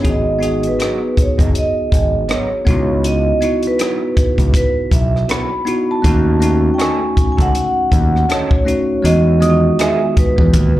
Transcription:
Already playing: B5
0.02 G#1 B3 D#4 F#4 G#4, kick, closed hi-hat
0.09 D#5
0.39 B3 D#4 F#4 G#4, closed hi-hat
0.63 closed hi-hat
0.67 B4
0.79 F#3 B3 D#4, cross-stick, closed hi-hat
1.17 muted fingered electric bass stroke, kick, closed hi-hat
1.22 C#5
1.38 F#1 F#3 B3 D#4, kick, closed hi-hat
1.55 D#5, closed hi-hat
1.92 G#1, kick, closed hi-hat
2.29 F#3 B3 D#4 C#5, cross-stick, closed hi-hat
2.65 C#2 B3 D#4 E4 F#4, kick, closed hi-hat
3.04 D#5, closed hi-hat
3.41 B3 D#4 E4 F#4, closed hi-hat
3.63 closed hi-hat
3.67 B4
3.79 F#3 B3 E4, cross-stick, closed hi-hat
4.17 muted fingered electric bass stroke, kick, closed hi-hat
4.38 C#2, kick, closed hi-hat
4.54 B4, kick, closed hi-hat
4.91 B1 E5, kick, closed hi-hat
5.16 cross-stick
5.29 F#3 B3 E4 B5, cross-stick, closed hi-hat
5.65 B3 D#4 E4 F#4, closed hi-hat
5.91 A5
6.02 D#2 A3 C#4 D#4 F#4, kick, closed hi-hat
6.40 A3 C#4 D#4 F#4, closed hi-hat
6.74 G5
6.78 C#4 D#4 A4 G#5 C#6, cross-stick, closed hi-hat
7.17 muted fingered electric bass stroke, kick, closed hi-hat
7.32 G#5
7.37 C#2 C#4 D#4 A4, kick, closed hi-hat
7.42 F#5
7.55 closed hi-hat
7.92 D#2, kick, closed hi-hat
8.16 cross-stick
8.29 C#4 D#4 A4 C#5, cross-stick, closed hi-hat
8.51 kick
8.65 A3 C#4 D#4 F#4, closed hi-hat
9.02 E2 G#3 B3 D#4 F#4 D#5, closed hi-hat
9.40 D#3 G#3 B3 F4 D#6, closed hi-hat
9.50 F#4
9.79 B3 D#4 G#4 E5, cross-stick, closed hi-hat
10.17 B4, muted fingered electric bass stroke, kick, closed hi-hat
10.38 E2, kick
10.54 D#2, kick, closed hi-hat

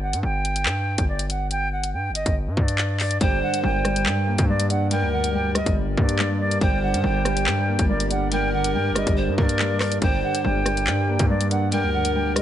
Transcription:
Already playing: G1
0.02 F#5
0.13 G2, closed hi-hat
0.23 G1 G5
0.45 closed hi-hat
0.56 closed hi-hat
0.66 G2, clap
0.98 G1, kick, closed hi-hat
1.08 D5
1.19 closed hi-hat
1.30 F#5, closed hi-hat
1.51 G5, closed hi-hat
1.72 F#5
1.84 closed hi-hat
1.93 G2 G5
2.10 G1
2.15 D#5, closed hi-hat
2.26 G1, kick, closed hi-hat
2.47 G2
2.57 G2 D5, kick
2.68 closed hi-hat
2.78 clap
3.00 D5, clap, open hi-hat
3.11 closed hi-hat
3.21 G1 G2 G3 G4 A#4 C5 D5 G5, kick, closed hi-hat
3.42 D3 F#5
3.54 closed hi-hat
3.63 G1 G2 G5
3.85 G3, cross-stick, closed hi-hat
3.96 closed hi-hat
4.06 G2, clap
4.27 A#3
4.38 G2, kick, closed hi-hat
4.49 G2 D5
4.60 closed hi-hat
4.70 D4 F#5, closed hi-hat
4.91 G2 A#4 G5, closed hi-hat
5.02 D2
5.12 D3 F#5
5.24 closed hi-hat
5.34 G2 G5
5.55 G3 D#5, cross-stick, closed hi-hat
5.66 G1, kick, closed hi-hat
5.76 G2
5.97 G2 A#3 D5, kick
6.09 closed hi-hat
6.19 G2, clap
6.40 D4 D5
6.51 closed hi-hat
6.61 G1 G2 C5 G5, kick, closed hi-hat
6.82 D3 F#5
6.94 G2, closed hi-hat
7.04 G1 G2 G5
7.25 G3, cross-stick, closed hi-hat
7.37 closed hi-hat
7.46 G2, clap
7.68 A#3
7.79 G1, kick, closed hi-hat
7.89 G2 D5
8.00 closed hi-hat
8.10 D4 F#5, closed hi-hat
8.31 G2 A#4 G5, closed hi-hat
8.53 D3 F#5
8.64 closed hi-hat
8.74 G2 G5
8.90 G1
8.95 G3 D#5, cross-stick, closed hi-hat
9.07 G1, kick, closed hi-hat
9.17 G2 C5
9.28 G2
9.38 G2 A#3 A#4 D5, kick
9.49 closed hi-hat
9.59 G2, clap
9.80 D4 D5, cross-stick, clap, open hi-hat
9.92 closed hi-hat
10.02 G1 G2 C5 G5, kick, closed hi-hat
10.23 D3 F#5
10.35 closed hi-hat
10.44 G1 G2 G5
10.66 G3, cross-stick, closed hi-hat
10.77 closed hi-hat
10.87 G2, clap
11.08 A#3
11.19 G2, kick, closed hi-hat
11.29 G2 D5
11.41 closed hi-hat
11.51 D4 F#5, closed hi-hat
11.72 G2 A#4 G5, closed hi-hat
11.83 D2
11.93 D3 F#5
12.05 closed hi-hat
12.14 G2 G5
12.36 G3 D#5, cross-stick, closed hi-hat

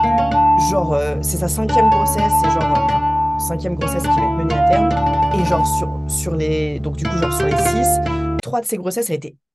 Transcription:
0.01 D2 A#3
0.18 C#4
0.31 D4
1.69 D4
1.92 C#4
2.18 D4
2.44 E4
2.61 D4
2.75 C#4
2.89 D4
3.38 D2
3.81 C#4
4.04 D4
4.18 E4
4.50 F4
4.73 E4
4.91 D4
4.97 D4
5.06 D4
5.13 D4
5.23 D4
5.31 D4
5.38 D4
5.46 D4
5.52 D4
6.77 D2
7.05 E4
7.22 F4
7.40 G4
7.51 F4
7.58 G4
7.65 F4
8.06 E4

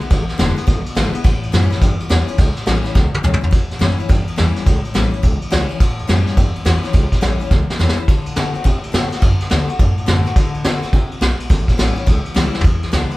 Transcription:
0.01 B3, ride
0.10 G#1 E2, kick, snare, ride
0.28 muted upright bass stroke, snare, ride
0.38 E1 D3 G#3 B3 E4, snare, ride
0.56 B3 E4, snare, ride
0.67 G#1 B2, kick, ride
0.85 muted upright bass stroke, ride
0.95 G#1 D3 G#3 B3 E4, snare, ride
1.13 B3 E4, muted upright bass stroke, ride
1.24 A1 A2, kick, snare, ride
1.42 E2, ride
1.52 F#2 E3 G3 C#4 E4, snare, ride
1.70 C#4 E4, snare, ride
1.81 E2 G2, kick, snare, ride
2.00 muted upright bass stroke, ride
2.09 E2 E3 G3 C#4 E4, snare, ride
2.28 C#4 E4, muted upright bass stroke, ride
2.38 C#2 A2, kick, ride
2.56 muted upright bass stroke, snare, ride
2.66 A1 E3 G3 C#4 E4, snare, ride
2.84 C#4 E4, muted upright bass stroke, snare, ride
2.95 C#2 E2, kick, snare
3.14 muted upright bass stroke, high tom
3.23 C#2 E3 G3 C#4 E4, mid tom
3.34 mid tom
3.41 C#4 E4, muted upright bass stroke, floor tom
3.51 A1 A2, kick, ride
3.70 E2, snare, ride
3.79 F#2 E3 G3 C#4 E4, snare, ride
3.98 C#4 E4, muted upright bass stroke, ride
4.09 E2 G2, kick, ride
4.27 muted upright bass stroke, ride
4.36 E2 E3 G3 C#4 E4, snare, ride
4.56 muted upright bass stroke, snare, ride
4.66 C#2 A2, kick, ride
4.84 muted upright bass stroke, ride
4.94 A1 E3 G3 C#4 E4, snare, ride
5.11 C#4 E4, muted upright bass stroke, ride
5.23 C#2 E2, kick, ride
5.42 muted upright bass stroke, ride
5.50 C#2 E3 G3 C#4 E4, snare, ride
5.69 C#4 E4, muted upright bass stroke, ride
5.80 A1 A2, kick, snare, ride
5.98 E2, ride
6.07 F#2 E3 G3 C#4 E4, snare, ride
6.27 snare, ride
6.37 E2 G2, kick, ride
6.55 muted upright bass stroke, ride
6.65 E2 E3 G3 C#4 E4, snare, ride
6.83 C#4 E4, muted upright bass stroke, snare, ride
6.93 C#2 A2, kick, ride
7.12 kick, snare, ride
7.21 A1 E3 G3 C#4 E4, snare, ride
7.40 C#4 E4, ride
7.51 C#2 E2, kick, snare
7.69 muted upright bass stroke, snare
7.79 E2 E3 G3 C#4 E4, snare
7.89 snare
7.97 C#4 E4, muted upright bass stroke
8.08 D2 D3, kick, ride
8.26 A2, ride
8.36 B2 D3 A3 C4 F#4, snare, ride
8.54 C4 F#4, muted upright bass stroke, ride
8.64 A2 C3, kick, ride
8.83 muted upright bass stroke, ride
8.92 A2 D3 A3 C4 F#4, snare, ride
9.11 C4 F#4, muted upright bass stroke, snare, ride
9.22 F#2 D3, kick, ride
9.40 muted upright bass stroke, snare, ride
9.50 D2 D3 A3 C4 F#4, snare, ride
9.68 C4 F#4, muted upright bass stroke, ride
9.79 F#2 A2, kick, ride
9.97 muted upright bass stroke, ride
10.06 F#2 D3 A3 C4 F#4, snare, ride
10.25 C4 F#4, muted upright bass stroke, snare, ride
10.36 D2 D3, kick, ride
10.54 A2, ride
10.64 B2 D3 A3 C4 F#4, snare, ride
10.82 C4 F#4, muted upright bass stroke, snare, ride
10.93 C3, kick, ride
11.11 muted upright bass stroke, ride
11.21 B1 B2, snare, ride
11.39 muted upright bass stroke, ride
11.50 A1 A2, kick, snare, ride
11.68 kick, snare, ride
11.78 A1 E3 G3 C#4 E4, snare, ride
11.96 C#4 E4, muted upright bass stroke, ride
12.07 C#2 E2, kick, ride
12.25 ride
12.34 C#2 E3 G3 C#4 E4, snare, ride
12.54 muted upright bass stroke, snare
12.61 E1 E2, kick, floor tom, ride
12.82 B1, snare, ride
12.92 C#2 D3 G#3 B3 E4, snare, ride
13.11 B3 E4, muted upright bass stroke, ride

